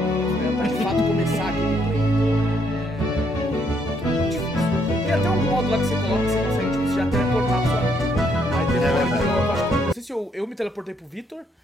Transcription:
Already playing: D2 D3 F#3 D4 F#4 B4
0.05 B3 F#4 D5
0.22 D4 B4
0.38 B3 E4 F#4 B4 D5
0.57 D4 B4
0.73 B3 F#4 D5 F#5
0.90 E1 E2 E3 E4 G#4 E5
1.07 B3
1.25 D4 D5
1.42 G#1 G#2 C#4 F#4 C#5
1.60 E4
1.76 B3 B4
1.94 A1 A2 C#4 A4 C#5 E5
2.13 A3
2.31 E3
2.48 F#3
2.66 E3
2.83 A3
2.99 D2 D3 A3 D4 F#4 D5
3.17 D2 A3 D4 A4
3.34 D2 C#4 D4 F#4 C#5 D5
3.51 D2 A3 B3 E4 F#4 B4 D5
3.68 D2 D4 A4
3.85 D2 A3 F#4 A4 D5
4.02 E1 E2 E3 B3 E4 B4 E5
4.20 E1 E2 G3 E4 G4
4.36 E1 E2 D4 E4 G4 B4 D5
4.54 E1 E2 A3 B3 E4 F#4 A4 C#5
4.72 E1 E2 E4 G4
4.89 E1 E2 G3 E4 G4 B4 E5
5.05 G1 G2 D4 B4 D5
5.24 B3
5.39 D3 C#4 C#5
5.56 E3 B3 B4 D5
5.75 D3
5.90 B3 D4 D5
6.08 A1 A2 A3 A4 C#5
6.26 C#4
6.43 B3 E4 A4 B4
6.60 F#1 F#2 C#4 A#4 C#5 E5
6.78 C#4
6.95 E4 A#4
7.12 B1 B2 B3 D4 B4 D5 F#5, concert bass drum, snare, crash
7.29 B1 B2 D4 B4 D5
7.46 B1 B2 F#4 B4 D5 F#5, snare
7.64 B1 B2 D4 E4 B4 D5 E5, concert bass drum, snare
7.81 B1 B2 D4 B4 D5
7.98 B1 B2 D4 F#4 B4 D5, snare
8.15 E1 E2 B3 E4 G#4 B4 E5 G#5, concert bass drum, snare
8.32 E1 E2 B3 G#4 B4
8.42 D4 D5
8.50 E1 E2 C#4 E4 G#4 B4 C#5, snare
8.67 E1 E2 B3 G#4 B4, concert bass drum, snare
8.84 E1 E2 G#4 B4
9.01 E1 E2 B3 E4 G#4 B4
9.19 F1 F2 G#3 C#4 G#4 B4 C#5, concert bass drum, snare
9.35 F1 F2 C#4 G#4 B4 C#5
9.53 F1 F2 D#4 F4 G#4 B4 C#5 D#5, snare
9.70 F1 F2 C#4 B4 C#5, concert bass drum, snare
9.87 F1 F2 G#4 B4 C#5

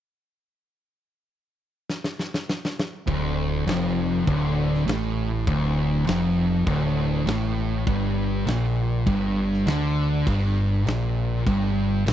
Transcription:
1.90 snare
2.04 snare
2.19 snare
2.34 snare
2.49 snare
2.65 snare
2.79 snare
3.07 D1 D2, kick, crash
3.67 F1 F2, snare, crash
4.27 D1 D2, kick, crash
4.74 snare
4.87 A1 A2, snare, crash
5.47 D1 D2, kick, crash
6.07 F1 F2, snare, crash
6.66 D1 D2, kick, crash
7.26 A1 A2, snare, crash
7.87 G1 G2, kick, crash
8.47 A#1 A#2, snare, crash
9.06 G1 G2, kick, crash
9.53 snare
9.66 D2 D3, snare, crash
10.27 G1 G2, kick, crash
10.86 A#1 A#2, snare, crash
11.47 G1 G2, kick, crash
12.06 A#1 A#2, snare, crash

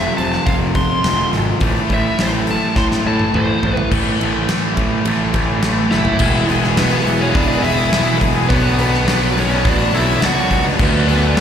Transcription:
Already playing: F2 C3 F3
0.00 E5
0.17 F1 F2 C3 F3 A5, open hi-hat
0.32 snare
0.46 F1 F5, kick, open hi-hat
0.75 C6, kick, open hi-hat
1.04 F1 F2 C3 F3, snare, open hi-hat
1.33 G#1, snare, open hi-hat
1.60 A1 A2 E3 A3, kick, open hi-hat
1.90 A1, kick, open hi-hat
1.94 E5
2.19 A1 C5, snare, open hi-hat
2.46 A2 E3 A3, open hi-hat
2.51 A5
2.76 A2 C6, kick, snare
2.91 snare
3.06 A2 A5
3.19 high tom
3.33 A1 A2 E3 A3 C5, mid tom
3.63 A1, floor tom
3.73 B4
3.77 floor tom
3.90 A1 A2 E3 A3, kick, crash
4.19 A1 A2 E3 A3, ride
4.48 A1 A2 E3 A3, snare, ride
4.75 A1 A2 E3 A3, kick, ride
5.05 A1 A2 E3 A3, ride
5.34 A1 A2 E3 A3, kick, ride
5.63 A1 A2 E3 A3, snare, ride
5.91 F#1 A2 E3 A3 E4 E5, snare
6.05 floor tom
6.19 E1 E3 G#3 B3 E4 G#4 B4 G#5, kick, crash
6.48 E1 E3 G#3 B3 E4 G#4, open hi-hat
6.62 G#3 B3 E4, snare
6.76 E1 E3 G#3 B3 E4 G#4 B4, snare, open hi-hat
7.06 E1, muted distorted electric guitar stroke, open hi-hat
7.20 C#4 E4 G#4 C#5, muted distorted electric guitar stroke
7.24 B3
7.35 E1 D4 D5, kick, open hi-hat
7.48 G#3 B3 D4 E4 G#4 D5
7.62 E1 E3 G#3 B3 E4 E5, open hi-hat
7.67 G#4
7.79 muted distorted electric guitar stroke
7.92 E1 E3 G#3 B3 E4 G#4, snare, open hi-hat
8.08 B3 E4 G#4
8.20 E3 G#3 B3 E4 G#4, kick, open hi-hat
8.34 G#3 B3 E4 G#4
8.49 B1 B2 F#3 B3 D4 F#4 B4 D5 B5, kick, open hi-hat
8.79 B2 F#3 B3 D4 B4, open hi-hat
8.93 F#3 B3 D4, snare
9.06 B1 B2 F#3 B3 D4, snare, open hi-hat
9.36 B1 C#4 C#5, muted distorted electric guitar stroke, open hi-hat
9.50 F#3 B3 D4, muted distorted electric guitar stroke
9.65 A1 D4 D5, kick, open hi-hat
9.79 F#3 B3 D4
9.93 B1 B2 F#3 B3 D4 E4 E5, open hi-hat
10.09 muted distorted electric guitar stroke
10.21 C#2 B2 F#3 B3 D4 F#4, snare, open hi-hat
10.26 F#5
10.36 F#3 B3 D4
10.51 B2 F#3 B3 D4, kick, open hi-hat
10.65 F#3 B3 D4
10.79 D2 D3 F#3 A3 B3 D4 A4 A5, kick, crash
10.84 B4
11.07 D2 D3 F#3 A3 B3 D4 B4, open hi-hat
11.22 F#3 A3 D4
11.36 D2 D3 F#3 A3, snare, open hi-hat

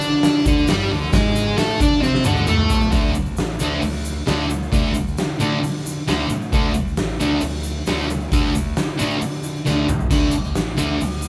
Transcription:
Already playing: D3 D4 D5
0.01 shaker
0.23 snare, open hi-hat, shaker
0.45 D2 D3 D4, kick, shaker
0.58 shaker
0.67 G2 G3 G4, snare, open hi-hat, shaker
0.91 D2 D3
1.13 G#2 G#3 G#4, kick, snare, open hi-hat, shaker
1.36 shaker
1.58 A2 A3 A4, snare, open hi-hat, shaker
1.80 D3 D4 D5, kick, shaker
2.02 C3 C4 C5, snare, shaker
2.15 snare
2.24 D2 D3 D4, high tom, shaker
2.36 high tom, shaker
2.46 A2 A3 A4, mid tom, shaker
2.58 mid tom
2.70 floor tom, shaker
2.81 floor tom, shaker
2.91 D2 D3 A3 D4, kick, open hi-hat, shaker
3.15 D2, shaker
3.26 shaker
3.37 A1, snare, open hi-hat, shaker
3.59 D2 D3 A3 D4, shaker
3.82 D2, open hi-hat, shaker
4.05 shaker
4.26 D2 D3 A3 D4, snare, open hi-hat, shaker
4.50 shaker
4.63 shaker
4.72 D2 D3 A3 D4, kick, open hi-hat, shaker
4.94 D2, shaker
5.07 shaker
5.18 D3, snare, open hi-hat, shaker
5.40 A2 D3 A3 D4, shaker
5.63 D3, open hi-hat, shaker
5.86 shaker
6.07 D2 D3 A3 D4, snare, open hi-hat, shaker
6.30 A2, shaker
6.42 shaker
6.53 D2 D3 A3 D4, kick, open hi-hat, shaker
6.74 D2, shaker
6.88 shaker
6.97 A1, snare, open hi-hat, shaker
7.20 D2 D3 A3 D4, shaker
7.41 D2, open hi-hat, shaker
7.63 shaker
7.86 D2 D3 A3 D4, snare, open hi-hat, shaker
8.10 shaker
8.20 shaker
8.32 D2 D3 A3 D4, kick, open hi-hat, shaker
8.55 D2, shaker
8.77 D3, snare, open hi-hat, shaker
8.98 A2 D3 A3 D4, shaker
9.22 D3, open hi-hat, shaker
9.43 shaker
9.56 shaker
9.66 D2 D3 A3 D4, snare, shaker
9.89 A2, mid tom, shaker
9.99 floor tom, shaker
10.11 D2 D3 A3 D4, kick, open hi-hat, crash, shaker
10.31 D2, shaker
10.44 shaker
10.55 A1, snare, open hi-hat, shaker
10.77 D2 D3 A3 D4, shaker
11.00 D2, open hi-hat, shaker
11.22 shaker

